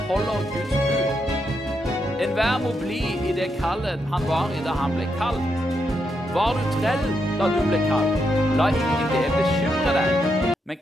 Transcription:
Already playing: F#4 D#5 F#5
0.13 G#1 G#2 G#3 D#4 G#4 C5 G#5, concert bass drum, snare
0.34 G#1 G#2 G#3 D#4 C5 G#5
0.50 G#1 G#2 G#3 D#4 C5 G#5 C6
0.69 C#2 C#3 G#3 E4 C#5 E5 G#5 C#6, concert bass drum, snare
0.89 C#2 C#3 G#3 E4 C#5 G#5, snare
1.07 C#2 C#3 G#3 E4 G#4 C#5 G#5, snare
1.25 C#2 C#3 G#3 E4 C#5 E5 G#5, concert bass drum, snare
1.45 C#2 C#3 G#3 E4 C#5 E5 G#5, snare
1.65 C#2 C#3 G#3 E4 C#5 G#5, snare
1.83 G#1 G#2 G#3 F#4 B4 F#5 G#5, concert bass drum, snare
2.00 G#1 C#5
2.05 G#2 G#3 C#4 F#4 B4 G#5
2.23 G#1 G#2 G#3 F#4 B4 G#5, snare
2.41 G#1 G#2 G#3 D#4 F#4 B4 C#5 D#5 G#5, concert bass drum, snare
2.61 G#1 G#2 G#3 F#4 B4 G#5
2.80 G#1 G#2 G#3 F#4 B4 G#5
2.99 C#2 C#3 G#3 F4 G#4 C#5 F5 G#5, concert bass drum, snare
3.09 C#3
3.16 C#2 C#3
3.21 C#3 G#3 G#4 C#5 G#5
3.32 C#3
3.39 C#2 C#3 G#3 G#4 C#5 G#5
3.47 C#3
3.56 C#2 C#3 D#4, concert bass drum, snare
3.61 C#3 C#5 G#5
3.69 C#3
3.77 C#2 C#3 C#4 C#5 G#5
3.85 C#3
3.93 C#3
3.98 C#2 C#3 B3 C#5 G#5
4.07 C#3
4.17 F2 C3 G#3 C4 G#4 F5 G#5, concert bass drum, snare, crash
4.36 F4 C5 F5
4.55 C#3 A#3 C4 G#4 A#4 F5 G#5
4.74 F2 F3 C4 F4 C5 F5, concert bass drum, snare
4.92 C4 G#4 F5 G#5
5.12 F3 C#4 F4 C5 C#5 F5
5.31 F2 F3 C4 G#4 C5 F5 G#5, concert bass drum, snare
5.49 F4 C5 F5
5.68 C4 G#4 F5 G#5, snare
5.87 F2 C3 G#3 F4 G#4 C5 F5, concert bass drum, snare
6.07 C4 G#4 F5 G#5, snare
6.27 F4 C5 F5, snare
6.44 G#1 D#3 C4 D#4 G#4 C5 D#5 G#5, concert bass drum, snare
6.63 D#4 G#4 C5 C6
6.82 F3 C#4 D#4 G#4 C#5 D#5 G#5
7.00 G#1 G#3 D#4 G#4 C5 D#5 C6, concert bass drum, snare
7.20 D#4 G#4 D#5 G#5
7.39 G#3 D#4 F4 G#4 C5 F5 C6
7.58 G#1 G#3 D#4 G#4 D#5 G#5, concert bass drum, snare
7.77 D#4 G#4 C5 C6
7.95 D#4 G#4 D#5 G#5, snare
8.13 G#1 D#3 C4 D#4 G#4 C5 C6, concert bass drum, snare
8.32 D#4 G#4 D#5 G#5, snare
8.52 D#4 G#4 C5 C6, snare
8.69 D#2 D#3 A#3 F#4 A#4 D#5 F5, concert bass drum, snare, crash
8.90 D#2 F#4 A#4 D#5 F5
9.07 D#2 D#3 C4 F#4 A#4 C5 D#5 F5
9.25 D#2 F3 C#4 C#5 D#5 F5, concert bass drum, snare
9.29 F#4 A#4
9.46 D#2 F#4 A#4 D#5 F5
9.64 D#2 F#3 D#4 F#4 A#4 D#5 F5
9.84 D#2 F3 C#4 F#4 A#4 C#5 D#5 F5, concert bass drum, snare
10.04 D#2 F#4 A#4 D#5 F5
10.22 D#2 F#3 D#4 F#4 A#4 D#5 F5, snare
10.40 D#2 A#3 F4 F#4 A#4 D#5 F5, concert bass drum, snare

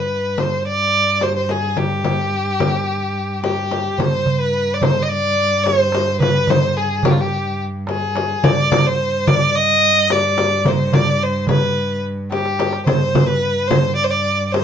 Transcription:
Already playing: G2 B4
0.38 C5, frame drum
0.67 D5
1.21 C5, frame drum
1.36 C5
1.49 G#4, frame drum
1.77 G4, frame drum
2.04 frame drum
2.60 frame drum
3.43 G4, frame drum
3.71 frame drum
3.97 G2 C5, darbuka dum, frame drum
4.26 darbuka dum
4.40 B4
4.55 darbuka ka
4.73 D5
4.81 C5, darbuka dum, frame drum
5.02 D#5
5.08 D5
5.37 darbuka ka
5.64 C5, darbuka tek, frame drum
5.92 darbuka tek, frame drum
6.20 B4, darbuka dum, frame drum
6.34 darbuka ka
6.47 C5, darbuka dum, frame drum
6.61 darbuka ka
6.75 G#4, darbuka ka
7.03 G4, darbuka dum, frame drum
7.11 F4
7.21 G4
7.59 darbuka ka
7.87 G#4, darbuka tek, frame drum
8.02 darbuka ka
8.15 darbuka tek, frame drum
8.43 G2 D5, darbuka dum, frame drum
8.58 darbuka ka
8.72 frame drum, darbuka dum
8.86 C5
9.00 darbuka ka
9.27 D5, darbuka dum, frame drum
9.55 D#5
9.69 darbuka ka
9.83 darbuka ka
10.10 D5, darbuka tek, frame drum
10.38 darbuka tek, frame drum
10.65 C5, darbuka dum, frame drum
10.79 darbuka ka
10.92 D5, darbuka dum, frame drum
11.06 darbuka ka
11.22 C5
11.47 B4, darbuka dum, frame drum
11.75 darbuka ka
11.88 darbuka ka
12.03 darbuka ka
12.17 darbuka ka
12.31 G4, darbuka tek, frame drum
12.45 darbuka ka
12.59 darbuka tek, frame drum
12.73 darbuka ka
12.86 G2 C5, darbuka dum, frame drum
13.02 darbuka ka
13.15 darbuka dum, frame drum
13.21 C5
13.27 B4, darbuka ka
13.43 darbuka ka
13.67 C5, frame drum, darbuka dum
13.95 D5
14.04 C5
14.10 D5, darbuka ka
14.27 darbuka ka
14.47 D5
14.52 C5, darbuka tek, frame drum

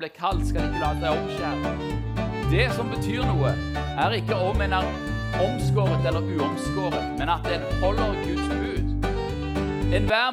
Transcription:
0.32 G1 G2
0.57 D3 G3 B3 D4 G4 D5 G5
0.72 A5
0.84 D2 D3 G5
0.99 F#5
1.10 D3 G3 B3 D4 G4 D5 E5 G5
1.25 D#5
1.37 D2 D3 D5
1.52 C5
1.63 F#3 A3 D4 E4 B4 D5 F#5
1.78 A#4
1.90 A1 A2 A4
2.04 D4
2.16 F#3 A3 D4 E4 F#4 D5 F#5
2.30 A4
2.42 C2 C3 G4
2.68 A1 G3 C4 D4 G4 D5 G5
2.83 C5
2.95 B1 G2 A#4
3.21 C2 G3 C4 D4 G4 C5 D5 G5
3.36 D5
3.48 D2 D3
3.74 D3 A3 D4 F#4 D5 F#5
4.01 A1 A2
4.27 D3 A3 D4 F#4 D5 F#5
4.42 C5
4.54 D2 D3 A#4
4.80 D3 A3 D4 F#4 C5 D5 F#5
4.94 D5
5.06 A1 A2
5.32 D3 A3 D4 F#4 D5 F#5
5.59 C2 C3
5.85 E3 G3 C4 E4 C5 G5
5.99 C4 E4 C5
6.12 G2 A#4
6.38 E3 G3 C4 E4 C5 G5
6.51 C4 E4 D5
6.65 D2 D3
6.91 D3 A3 D4 F#4 D5 F#5
7.17 A1 A2
7.44 D3 A3 D4 F#4 D5 E5 F#5
7.58 C#5
7.70 G1 G2 D5
7.84 B4
7.97 D3 G3 B3 D4 G4 D5 G5
8.11 A4
8.23 D2 D3 B4
8.36 G4
8.49 D3 G3 B3 D4 G4 D5 G5
8.64 B3 G4
8.76 G1 G2
9.02 D3 G3 B3 D4 G4 D5 G5
9.16 A#4
9.28 D2 D3 B4
9.42 G4
9.55 D3 G3 B3 D4 F#4 G4 D5 G5
9.68 A4
9.81 G1 G2 B4

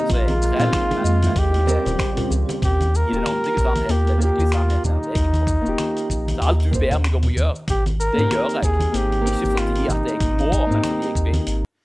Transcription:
Already playing: A#3 D#4
0.09 A#1 D#3 G#3 F4, kick, open hi-hat, muted conga, shaker
0.28 G#4, open hi-hat, high conga
0.42 shaker
0.56 A#2 G#3 C4, open hi-hat, muted conga
0.60 D#4 F4, shaker
0.73 G#4, finger snap, kick, open hi-hat, high conga, shaker
0.91 A#4, open hi-hat, muted conga
1.04 F2 D#5, shaker
1.23 open hi-hat, high conga, shaker
1.36 D#2 C#3 G3 C4 G4, kick, open hi-hat, muted conga, shaker
1.54 open hi-hat
1.66 G3 C4 C#4 A#4, muted conga, shaker
1.86 D#1 C5, open hi-hat, high conga, low conga, shaker
1.99 C5, finger snap, kick, open hi-hat, shaker
2.17 A#4, open hi-hat, muted conga, low conga
2.30 C#2 G4, high conga, shaker
2.49 G4, open hi-hat, muted conga, shaker
2.62 D#2 G4, kick, open hi-hat, low conga, shaker
2.81 open hi-hat, high conga, shaker
2.95 A#4, shaker
3.09 D#1 A#3 C#4
3.13 F4 G4, shaker
3.26 finger snap, open hi-hat, high conga, shaker
3.44 open hi-hat, shaker
3.57 A#1, kick, shaker
3.76 open hi-hat, high conga, shaker
3.88 D#2 A#3 C#4 F4 G4 A#4, open hi-hat, shaker
4.07 open hi-hat
4.17 A#3 C#4
4.21 F4 G4, shaker
4.38 D#2, high conga, shaker
4.52 F4, finger snap, open hi-hat, shaker
4.70 open hi-hat
4.84 D#2 D#4, high conga, low conga, shaker
5.03 shaker
5.15 D#2, kick, open hi-hat, shaker
5.33 open hi-hat, high conga, shaker
5.47 kick, shaker
5.61 D#1 A#3 C#4
5.66 F4 G4, shaker
5.78 finger snap, open hi-hat, high conga, shaker
5.97 open hi-hat, shaker
6.10 A#1, kick, shaker
6.28 open hi-hat, high conga, shaker
6.41 D#2, open hi-hat, shaker
6.60 open hi-hat
6.71 A#3 C#4 F4 C5, kick, shaker
6.90 D#2, open hi-hat, high conga, low conga, shaker
7.04 finger snap, open hi-hat, shaker
7.23 open hi-hat, low conga
7.36 D#2, high conga, shaker
7.55 shaker
7.68 G#1 G4, kick, open hi-hat, low conga, shaker
7.86 open hi-hat, high conga, shaker
8.00 A#4, shaker
8.13 A#3 C4
8.18 G#2 D#4 G4, shaker
8.31 finger snap, open hi-hat, high conga, shaker
8.49 open hi-hat, shaker
8.62 D#2 G#4, kick, shaker
8.80 open hi-hat, high conga, shaker
8.92 G#1 A#3 C4 D#4 G#4, open hi-hat, shaker
8.96 G4
9.12 open hi-hat
9.21 A#3 C4
9.26 D#4 G4, shaker
9.44 G#1, high conga, shaker
9.57 F4, finger snap, open hi-hat, shaker
9.76 open hi-hat
9.88 G#1 D#4, high conga, low conga, shaker
10.08 shaker
10.20 G#1, kick, open hi-hat, shaker
10.38 open hi-hat, high conga, shaker
10.52 kick, shaker
10.66 A#3 C4
10.70 G#2 D#4 G4, shaker
10.84 finger snap, open hi-hat, high conga, shaker
11.02 open hi-hat, shaker
11.15 D#2, kick, shaker
11.33 open hi-hat, high conga, shaker
11.47 G#1, open hi-hat, shaker

